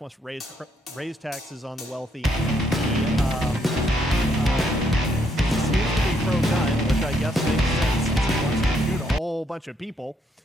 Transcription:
0.40 closed hi-hat
0.86 closed hi-hat
1.32 closed hi-hat
1.78 closed hi-hat
2.24 D1 D2 A2, kick, open hi-hat
2.37 D1 D2 A2
2.48 D1 D2 A2
2.60 D1 D2 A2
2.71 D1 D2 A2, snare, open hi-hat
2.83 D1 D2 A2
2.94 D1 D2 A2
3.05 D1 D2 A2
3.18 D1 D2 A2, kick, open hi-hat
3.30 muted picked electric bass stroke, muted distorted electric guitar stroke
3.41 D1 D2 A2
3.52 muted picked electric bass stroke, muted distorted electric guitar stroke
3.64 snare, open hi-hat
3.76 D1 D2 A2
3.88 E1 E2 B2 E3, kick
4.11 A#1 A#2 F3, kick, open hi-hat
4.22 D1 D2 A2
4.34 D1 D2 A2
4.46 C2 C3 G3, kick
4.58 D1 D2 A2, snare, open hi-hat
4.69 D1 D2 A2
4.81 D1 D2 A2
4.93 E1 E2 B2, kick
5.04 D1 D2 A2, open hi-hat
5.39 A#1 A#2 F3, kick
5.50 D1 D2 A2, snare, open hi-hat
5.74 D1 D2 A2, kick
5.85 A#1 A#2 F3
5.97 D1 D2 A2, kick, open hi-hat
6.09 D1 D2 A2
6.20 D1 D2 A2
6.31 D1 D2 A2
6.43 D1 D2 A2, snare, open hi-hat
6.55 D1 D2 A2
6.66 D1 D2 A2
6.78 D1 D2 A2
6.89 D1 D2 A2, kick, open hi-hat
7.01 muted picked electric bass stroke, muted distorted electric guitar stroke
7.12 D1 D2 A2
7.24 muted picked electric bass stroke, muted distorted electric guitar stroke
7.36 snare, open hi-hat
7.47 D1 D2 A2
7.58 E1 E2 B2 E3, kick
7.82 A#1 A#2 F3, kick, open hi-hat
7.94 D1 D2 A2
8.05 D1 D2 A2
8.16 C2 C3 G3, kick
8.28 D1 D2 A2, snare, open hi-hat
8.40 D1 D2 A2
8.52 D1 D2 A2
8.63 E1 E2 B2, kick
8.74 D1 D2 A2, open hi-hat
9.09 A#1 A#2 F3, kick

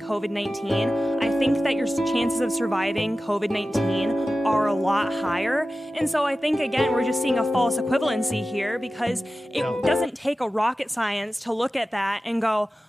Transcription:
Already playing: E3 C#4 E4 G4
0.45 G4
0.69 A2 C#4 E4 G4
1.22 C#4
1.46 E3
1.98 E4
2.21 E2
2.98 E3
3.50 G4
3.74 A2 C#4 E4 G4
4.27 C#4
4.52 E3
5.02 E4
5.26 E2
6.01 E3
6.53 G4
6.77 D3 C4 F#4 A4
7.28 C4
7.54 F#3
8.05 F#4
8.30 A2
9.06 F#3
9.58 B4
9.83 D3 C4 F4 A4

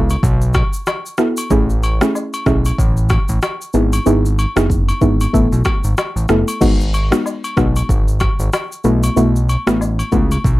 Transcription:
Already playing: C#2 B3 E4 F#4 A4
0.10 high agogo, shaker
0.23 B1, kick, shaker
0.41 shaker
0.54 kick, cross-stick, high agogo, shaker
0.73 shaker
0.87 cross-stick, high agogo, low woodblock, shaker
1.06 shaker
1.18 B3 E4 F#4 A4, cross-stick, shaker
1.37 high agogo, shaker
1.51 A1 A3 C#4 E4 G#4, kick, shaker
1.70 shaker
1.83 high agogo, shaker
2.01 A3 C#4 E4 G#4, cross-stick, shaker
2.15 low woodblock, shaker
2.34 high agogo, shaker
2.46 B1 A3 C#4 E4 G#4, kick, cross-stick, shaker
2.65 high agogo, shaker
2.78 A1, kick, shaker
2.97 shaker
3.09 kick, cross-stick, high agogo, shaker
3.29 A1, shaker
3.42 cross-stick, high agogo, low woodblock, shaker
3.61 shaker
3.73 G#1 B3 D#4 E4 G#4, shaker
3.93 high agogo, shaker
4.06 G#1 B3 D#4 E4 G#4, shaker
4.26 shaker
4.39 high agogo, shaker
4.56 F#1 B3 D#4 E4 G#4, cross-stick, shaker
4.70 kick, shaker
4.89 high agogo, shaker
5.01 G#1 B3 D#4 E4 G#4, kick, shaker
5.21 high agogo, shaker
5.33 A1 A3 B3 E4 A4, kick, shaker
5.52 B1, shaker
5.65 kick, cross-stick, high agogo, shaker
5.84 G#1, shaker
5.98 cross-stick, high agogo, low woodblock, shaker
6.16 A1, shaker
6.29 F#1 A3 B3 E4 A4, cross-stick, shaker
6.48 high agogo, shaker
6.61 G#1 G#3 B3 D#4 F#4, kick, crash, shaker
6.81 shaker
6.94 high agogo, shaker
7.11 G#3 B3 D#4 F#4, cross-stick, shaker
7.26 low woodblock, shaker
7.44 high agogo, shaker
7.57 B1 G#3 B3 D#4 F#4, kick, cross-stick, shaker
7.76 high agogo, shaker
7.89 G#1, kick, shaker
8.08 shaker
8.20 kick, cross-stick, high agogo, shaker
8.39 G#1, shaker
8.53 cross-stick, high agogo, low woodblock, shaker
8.72 shaker
8.84 B1 A3 B3 E4 F#4, shaker
9.03 high agogo, shaker
9.16 B1 A3 B3 E4 F#4, shaker
9.36 shaker
9.49 high agogo, shaker
9.67 A1 A3 B3 E4 F#4, cross-stick, shaker
9.81 low woodblock, shaker
9.99 high agogo, shaker
10.12 C#2 A3 B3 E4 F#4, kick, shaker
10.31 high agogo, shaker
10.44 B1, kick, shaker

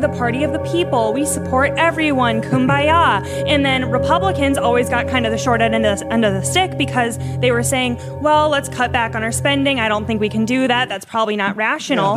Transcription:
Already playing: F2 C3 F3 D#4 G#4 C#5
10.90 F5

